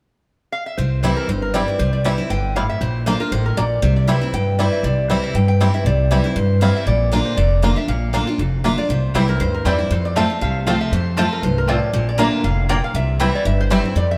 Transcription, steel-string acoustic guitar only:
0.78 1.27 C3 medium
1.03 1.28 E3 medium
1.03 1.28 G3 medium
1.03 1.28 C4 medium
1.03 1.28 E4 loud
1.29 1.77 G2 medium
1.54 1.67 E3 medium
1.54 1.67 G3 medium
1.54 1.67 C4 loud
1.54 1.66 E4 medium
1.68 1.80 C4 soft
1.68 1.79 E4 medium
1.79 2.28 C3 medium
2.04 2.18 E3 medium
2.04 2.18 G3 medium
2.04 2.18 C4 medium
2.04 2.17 E4 loud
2.18 2.30 C4 medium
2.18 2.29 E4 medium
2.30 2.54 D3 medium
2.56 2.80 A2 medium
2.81 3.30 A#2 medium
3.06 3.19 D3 medium
3.06 3.20 A#3 medium
3.06 3.20 D4 medium
3.06 3.19 F4 medium
3.20 3.32 D4 medium
3.20 3.31 F4 medium
3.32 3.56 A2 medium
3.57 3.81 A#2 medium
3.82 4.31 C3 medium
4.07 4.21 E3 medium
4.07 4.21 G3 medium
4.07 4.21 C4 medium
4.07 4.20 E4 loud
4.21 4.33 C4 medium
4.21 4.33 E4 medium
4.34 4.82 G2 medium
4.59 4.83 E3 medium
4.59 4.83 G3 medium
4.59 4.83 C4 medium
4.59 4.83 E4 medium
4.84 5.32 C3 medium
5.10 5.34 E3 medium
5.10 5.34 G3 medium
5.10 5.34 C4 medium
5.10 5.34 E4 loud
5.35 5.83 G2 medium
5.60 5.73 E3 medium
5.60 5.73 G3 medium
5.60 5.74 C4 medium
5.60 5.73 E4 loud
5.74 5.86 C4 medium
5.74 5.85 E4 medium
5.86 6.34 C3 medium
6.11 6.24 E3 medium
6.11 6.24 G3 medium
6.11 6.24 C4 loud
6.11 6.23 E4 loud
6.24 6.36 C4 medium
6.24 6.35 E4 medium
6.36 6.84 G2 medium
6.61 6.85 E3 medium
6.61 6.86 G3 medium
6.61 6.86 C4 medium
6.61 6.86 E4 loud
6.87 7.35 A#2 medium
7.12 7.36 D3 medium
7.12 7.36 A#3 loud
7.12 7.37 D4 medium
7.12 7.37 F4 loud
7.38 7.86 F2 medium
7.62 7.76 D3 medium
7.62 7.76 A#3 medium
7.62 7.76 D4 medium
7.62 7.75 F4 medium
7.76 7.88 D4 soft
7.76 7.88 F4 medium
7.88 8.37 A#2 medium
8.13 8.26 D3 medium
8.13 8.27 A#3 medium
8.13 8.27 D4 loud
8.13 8.26 F4 loud
8.27 8.39 D4 medium
8.27 8.38 F4 medium
8.39 8.87 F2 medium
8.64 8.77 D3 medium
8.64 8.78 A#3 medium
8.64 8.78 D4 medium
8.64 8.76 F4 medium
8.78 8.90 D4 soft
8.78 8.89 F4 medium
8.90 9.38 C3 medium
9.15 9.28 E3 medium
9.15 9.28 G3 medium
9.15 9.28 C4 medium
9.15 9.27 E4 loud
9.28 9.40 C4 soft
9.28 9.40 E4 medium
9.40 9.88 G2 medium
9.65 9.79 E3 medium
9.65 9.79 G3 medium
9.65 9.79 C4 medium
9.65 9.77 E4 medium
9.78 9.91 C4 soft
9.78 9.90 E4 medium
9.91 10.39 F2 medium
10.16 10.29 F3 medium
10.16 10.30 A3 medium
10.16 10.30 C4 loud
10.16 10.29 F4 medium
10.30 10.42 C4 soft
10.30 10.41 F4 medium
10.41 10.90 C3 medium
10.67 10.91 F3 medium
10.67 10.91 A3 loud
10.67 10.91 C4 loud
10.67 10.92 F4 medium
10.93 11.41 F2 medium
11.17 11.42 F3 medium
11.17 11.42 A3 medium
11.17 11.42 C4 loud
11.17 11.42 F4 loud
11.43 11.67 G2 medium
11.69 11.93 A2 medium
11.93 12.42 A#2 medium
12.18 12.42 D3 medium
12.18 12.43 A#3 medium
12.18 12.43 D4 medium
12.18 12.43 F4 medium
12.44 12.68 A2 medium
12.69 12.94 A#2 medium
12.95 13.43 C3 medium
13.20 13.44 E3 medium
13.20 13.44 G3 medium
13.20 13.44 C4 loud
13.20 13.45 E4 medium
13.45 13.94 G2 medium
13.70 13.83 E3 medium
13.70 13.84 G3 medium
13.70 13.84 C4 loud
13.70 13.83 E4 loud
13.84 13.96 C4 medium
13.84 13.95 E4 medium
13.96 14.17 F2 medium

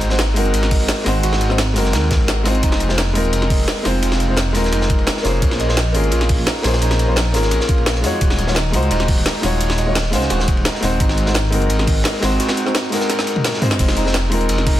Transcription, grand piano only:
0.09 0.19 G#3 medium
0.09 0.19 C4 medium
0.09 0.19 D#4 medium
0.09 0.19 F#4 medium
0.09 0.20 C5 medium
0.34 1.02 G#3 loud
0.34 1.03 C4 medium
0.34 1.04 D#4 medium
0.34 1.05 F#4 medium
0.38 1.05 A#4 loud
1.04 1.47 G#3 loud
1.04 1.47 C4 medium
1.04 1.48 D#4 medium
1.04 1.49 F#4 medium
1.08 1.49 C5 loud
1.49 1.58 G#3 medium
1.49 1.58 C4 medium
1.49 1.59 D#4 medium
1.49 1.59 F#4 medium
1.49 1.59 C5 medium
1.74 2.42 G#3 medium
1.74 2.43 C4 medium
1.74 2.44 D#4 medium
1.74 2.44 F#4 medium
1.78 2.45 A#4 loud
2.43 2.86 G#3 loud
2.43 2.87 C4 medium
2.43 2.87 D#4 medium
2.43 2.88 F4 medium
2.48 2.89 C5 loud
2.89 2.98 G#3 medium
2.89 2.98 C4 medium
2.89 2.98 D#4 medium
2.89 2.99 F4 medium
2.89 2.99 C5 medium
3.13 3.81 G#3 loud
3.13 3.83 C4 medium
3.13 3.83 D#4 medium
3.13 3.84 F4 medium
3.18 3.84 A#4 loud
3.83 4.26 G#3 loud
3.83 4.26 C4 medium
3.83 4.27 D#4 medium
3.83 4.28 F4 medium
3.87 4.28 C5 loud
4.28 4.37 G#3 medium
4.28 4.38 C4 medium
4.28 4.38 D#4 medium
4.28 4.38 F4 medium
4.28 4.38 C5 medium
4.53 5.22 G#3 loud
4.53 5.22 C4 medium
4.53 5.23 D#4 medium
4.53 5.23 F4 medium
4.57 5.24 A#4 loud
5.23 5.66 A#3 loud
5.23 5.66 C#4 medium
5.23 5.67 F4 medium
5.23 5.67 G#4 medium
5.27 5.68 C5 loud
5.68 5.77 A#3 medium
5.68 5.77 C#4 medium
5.68 5.77 F4 medium
5.68 5.78 G#4 medium
5.68 5.78 C5 medium
5.92 6.61 A#3 medium
5.92 6.62 C#4 medium
5.92 6.62 F4 medium
5.92 6.63 G#4 medium
5.97 6.63 A#4 loud
6.62 7.05 A#3 loud
6.62 7.06 C#4 medium
6.62 7.06 F4 medium
6.62 7.07 G#4 medium
6.67 7.07 C5 loud
7.07 7.16 A#3 medium
7.07 7.17 C#4 medium
7.07 7.17 F4 medium
7.07 7.17 G#4 medium
7.07 7.17 C5 medium
7.32 8.01 A#3 medium
7.32 8.01 C#4 medium
7.32 8.02 F4 medium
7.32 8.02 G#4 medium
7.36 8.03 A#4 loud
8.02 8.45 G#3 medium
8.02 8.45 D#4 medium
8.02 8.46 F4 medium
8.02 8.46 F#4 medium
8.06 8.47 C#5 loud
8.47 8.56 G#3 medium
8.47 8.56 D#4 medium
8.47 8.56 F4 medium
8.47 8.57 F#4 medium
8.47 8.57 C#5 medium
8.72 9.39 G#3 loud
8.72 9.41 D#4 medium
8.72 9.42 F4 medium
8.72 9.42 F#4 medium
8.76 9.43 C5 loud
9.41 9.84 G#3 loud
9.41 9.85 D#4 medium
9.41 9.85 F4 medium
9.41 9.86 F#4 medium
9.45 9.86 C#5 loud
9.86 9.95 G#3 medium
9.86 9.96 D#4 medium
9.86 9.96 F4 medium
9.86 9.96 F#4 medium
9.86 9.96 C#5 medium
10.11 10.79 G#3 loud
10.11 10.80 D#4 medium
10.11 10.81 F#4 medium
10.11 10.81 F5 medium
10.15 10.82 C5 loud
10.81 11.24 G#3 loud
10.81 11.24 C4 medium
10.81 11.25 D#4 medium
10.81 11.25 F#4 medium
10.85 11.26 C5 loud
11.26 11.35 G#3 medium
11.26 11.35 C4 medium
11.26 11.35 D#4 medium
11.26 11.36 F#4 medium
11.26 11.36 C5 medium
11.50 12.18 G#3 loud
11.50 12.20 C4 medium
11.50 12.20 D#4 medium
11.50 12.21 F#4 medium
11.55 12.21 A#4 loud
12.20 12.63 G#3 loud
12.20 12.64 C4 medium
12.20 12.64 D#4 medium
12.20 12.65 F#4 medium
12.24 12.65 C5 loud
12.65 12.74 G#3 medium
12.65 12.75 C4 medium
12.65 12.75 D#4 medium
12.65 12.75 F#4 medium
12.65 12.75 C5 medium
12.90 13.59 G#3 medium
12.90 13.59 C4 medium
12.90 13.60 D#4 medium
12.90 13.61 F#4 medium
12.94 13.61 A#4 loud
13.61 13.77 G#3 loud
13.61 13.77 C4 medium
13.61 13.78 D#4 medium
13.61 13.78 F4 medium
13.61 13.79 C5 loud
13.78 14.02 G#3 medium
13.78 14.02 C4 medium
13.78 14.02 D#4 medium
13.78 14.03 F4 medium
13.78 14.03 C5 loud
14.05 14.14 G#3 medium
14.05 14.14 C4 medium
14.05 14.15 D#4 medium
14.05 14.15 F4 medium
14.05 14.15 C5 medium
14.30 14.80 G#3 loud
14.30 14.80 C4 medium
14.30 14.80 D#4 medium
14.30 14.80 F4 medium
14.34 14.80 A#4 loud

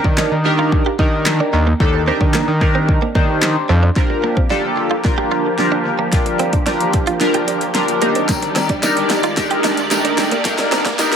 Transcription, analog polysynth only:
0.00 0.34 D4 medium
0.00 0.34 D#4 medium
0.00 0.34 G4 medium
0.00 0.34 A#4 loud
0.45 0.88 D4 loud
0.45 0.88 D#4 medium
0.45 0.89 G4 loud
0.45 0.89 A#4 loud
0.99 1.64 D4 medium
0.99 1.64 D#4 medium
0.99 1.64 G4 medium
0.99 1.64 A#4 loud
1.80 2.02 D4 loud
1.80 2.02 D#4 loud
1.80 2.02 G4 loud
1.80 2.02 A4 loud
2.07 2.51 D4 medium
2.07 2.51 D#4 medium
2.07 2.51 G4 medium
2.07 2.51 A#4 loud
2.61 3.05 D4 loud
2.61 3.05 D#4 medium
2.61 3.05 G4 medium
2.61 3.05 A#4 loud
3.15 3.80 D4 medium
3.15 3.80 D#4 medium
3.15 3.81 G4 medium
3.15 3.81 C5 loud
3.96 4.40 D4 medium
3.96 4.40 F4 medium
3.96 4.40 G4 medium
3.96 4.40 A#4 medium
4.50 4.94 D4 medium
4.50 4.94 F4 medium
4.50 4.94 G4 medium
4.50 4.94 A4 loud
5.04 5.48 D4 medium
5.04 5.48 F4 medium
5.04 5.48 G4 medium
5.04 5.48 A#4 loud
5.58 6.02 D4 medium
5.58 6.02 F4 medium
5.58 6.02 G4 medium
5.58 6.02 A#4 loud
6.13 6.56 D4 medium
6.13 6.56 F4 medium
6.13 6.56 G4 medium
6.13 6.56 A#4 medium
6.67 7.10 D4 medium
6.67 7.10 F4 medium
6.67 7.10 G4 medium
6.67 7.10 A#4 medium
7.21 7.64 D4 medium
7.21 7.64 F4 medium
7.21 7.64 G4 medium
7.21 7.64 A#4 loud
7.75 8.00 D4 medium
7.75 8.02 F4 medium
7.75 8.01 G4 medium
7.75 8.01 A#4 medium
8.02 8.67 D4 medium
8.02 8.67 D#4 medium
8.02 8.67 G4 medium
8.02 8.67 A#4 loud
8.83 9.26 D4 medium
8.83 9.26 D#4 medium
8.83 9.26 G4 medium
8.83 9.26 A#4 loud
9.37 9.80 D4 medium
9.37 9.80 D#4 medium
9.37 9.80 G4 medium
9.37 9.80 A#4 loud
9.91 10.34 D4 medium
9.91 10.34 D#4 medium
9.91 10.35 G4 medium
9.91 10.35 A#4 loud
10.45 10.88 D4 medium
10.45 10.88 D#4 medium
10.45 10.89 G4 medium
10.45 10.89 A#4 loud
10.99 11.16 D4 medium
10.99 11.16 D#4 medium
10.99 11.16 G4 medium
10.99 11.16 A#4 medium

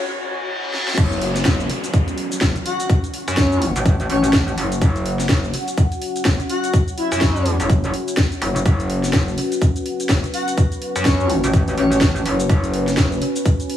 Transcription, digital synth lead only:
2.66 2.85 F#4 medium
3.38 3.47 C#4 medium
3.52 3.58 C#4 medium
4.09 4.19 C#4 medium
4.24 4.30 C#4 medium
6.50 6.69 F#4 medium
6.98 7.46 E4 loud
10.33 10.53 F#4 medium
11.06 11.15 C#4 medium
11.20 11.26 C#4 medium
11.77 11.87 C#4 medium
11.92 11.98 C#4 medium

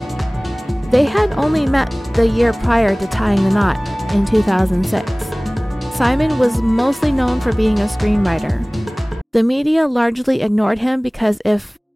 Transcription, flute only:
0.00 1.42 F#5 loud
2.40 2.62 F#5 medium
2.64 2.90 E5 loud
2.89 3.39 F#5 loud
3.37 4.84 A5 loud
5.08 5.54 F#5 medium
5.57 5.80 F#5 medium
5.82 6.56 A5 loud
6.55 7.04 B5 loud
7.03 7.53 A5 loud
7.52 7.75 F#5 medium
7.76 8.45 F#5 medium

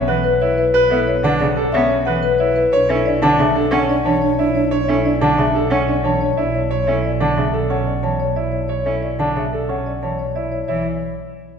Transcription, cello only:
0.08 0.20 E3 medium
0.90 1.03 B3 medium
1.24 1.36 D3 medium
1.41 1.53 C#3 medium
1.74 1.86 B3 loud
2.07 2.19 E3 medium
2.89 3.02 C#4 medium
3.22 3.35 D3 loud
3.39 3.51 C#3 medium
3.71 3.84 C#4 medium
4.05 4.18 E3 medium
4.89 5.01 C#4 medium
5.21 5.34 D3 medium
5.38 5.50 C#3 medium
5.70 5.83 C#4 medium
6.03 6.16 E3 medium
6.87 6.99 C#4 medium
7.21 7.33 D3 medium
7.37 7.49 C#3 medium
8.03 8.15 E3 medium
8.86 8.98 C#4 medium
9.19 9.31 D3 medium
9.36 9.48 C#3 medium
10.02 10.14 E3 soft
10.68 10.84 E3 medium

